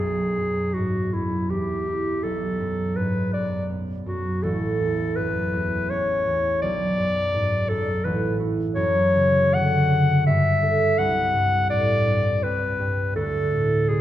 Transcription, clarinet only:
Already playing: G#4
0.74 F#4
1.13 E4
1.50 G4
2.23 A4
2.97 B4
3.33 D5
4.07 F#4
4.43 A4
5.16 B4
5.90 C#5
6.62 D5
7.69 A4
8.05 B4
8.75 C#5
9.55 F#5
10.27 E5
10.99 F#5
11.70 D5
12.43 B4
13.16 A4
13.89 G#4

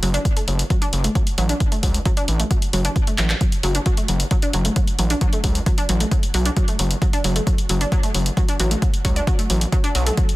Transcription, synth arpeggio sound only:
0.03 F#3
0.14 D4
0.37 A3
0.48 F#3
0.70 F#3
0.82 D4
1.04 A3
1.15 F#3
1.38 F#3
1.49 D4
1.72 A3
1.83 F#3
2.06 F#3
2.17 D4
2.40 A3
2.51 F#3
2.73 F#3
2.85 D4
3.07 A3
3.18 F#3
3.41 F#3
3.63 F#3
3.75 D4
3.86 F#3
3.98 A3
4.09 F#3
4.31 F#3
4.43 D4
4.54 F#3
4.65 A3
4.76 F#3
4.99 F#3
5.10 D4
5.22 F#3
5.33 A3
5.44 F#3
5.67 F#3
5.78 D4
5.89 F#3
6.01 A3
6.12 F#3
6.34 F#3
6.46 D4
6.57 F#3
6.68 A3
6.79 F#3
7.02 F#3
7.13 D4
7.24 F#3
7.36 A3
7.47 F#3
7.70 F#3
7.81 D4
7.92 F#3
8.03 A3
8.15 F#3
8.37 F#3
8.49 D4
8.60 F#3
8.71 A3
8.82 F#3
9.05 F#3
9.16 D4
9.27 F#3
9.39 A3
9.50 F#3
9.72 F#3
9.84 D4
9.95 F#3
10.06 A3
10.18 F#3

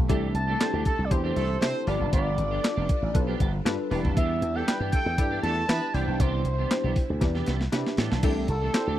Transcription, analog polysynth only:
0.09 D4 E4 G4 A4
0.60 D4 E4 G4 A4
1.11 D4 E4 G4 C5
1.61 D4 E4 G4 A4
1.87 D4 F4 A4 B4
2.63 D4 F4 A4 D5
3.14 D4 F4 A4 B4
3.65 D4 F4 A4 B4
3.91 D4 E4 G4 B4
4.67 D4 E4 G4 B4
5.18 D4 E4 G4 A4
5.69 D4 E4 G4 B4
5.94 D4 E4 G4 C5
6.71 D4 E4 G4 C5
7.21 D4 E4 G4 B4
7.72 D4 E4 G4 B4
8.23 D4 E4 G4 A4
8.74 D4 E4 G4 C5

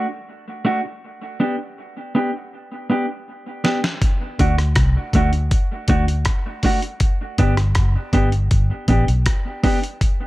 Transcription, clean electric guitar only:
0.65 A3 D4 F#4
0.85 muted clean electric guitar stroke
1.40 B3 D4 G4
2.15 B3 D4 G4
2.90 B3 D4 G4
3.64 B3 D4 G4
4.39 A3 D4 F#4
5.15 A3 D4 F#4
5.89 A3 D4 F#4
6.64 A3 D4 F#4
7.39 B3 D4 G4
8.13 B3 D4 G4
8.88 B3 D4 G4
9.63 B3 D4 G4

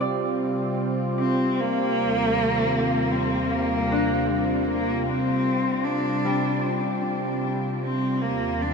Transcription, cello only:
1.18 C4
1.60 A#3
3.11 C4
3.51 A#3
4.29 G3
4.67 A#3
5.07 C4
5.83 D4
7.84 C4
8.22 A#3
8.62 D4

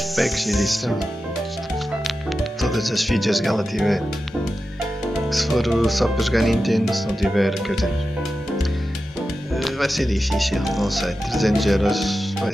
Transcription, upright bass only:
Already playing: E2
0.20 muted upright bass stroke
0.32 A2
0.88 G2
1.01 E2
1.70 D2
2.39 A2
3.08 G2
3.77 D2
4.33 D2
4.47 G1
5.15 D2
5.85 C2
6.53 G2
7.09 muted upright bass stroke
7.22 G2
7.67 A2
7.79 F2
7.91 D2
8.47 muted upright bass stroke
8.60 D2
9.15 muted upright bass stroke
9.29 G1
9.97 C2
10.53 B1
10.66 G1
11.22 A#1
11.34 C#2
11.89 muted upright bass stroke
12.02 G2

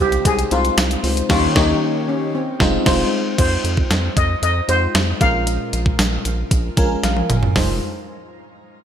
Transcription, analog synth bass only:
0.00 C2
0.25 C2
0.51 C2
0.77 C2
1.03 C#2
1.30 D#2
1.56 D#2
2.60 F1
2.86 F1
3.39 F2
3.64 F2
3.90 F2
4.17 F2
4.42 F2
4.69 F2
4.95 F2
5.21 A#1
5.73 A#1
5.99 A#1
6.25 A#1
6.51 A#1
6.77 A#1
7.04 A#1
7.30 G1
7.56 F1

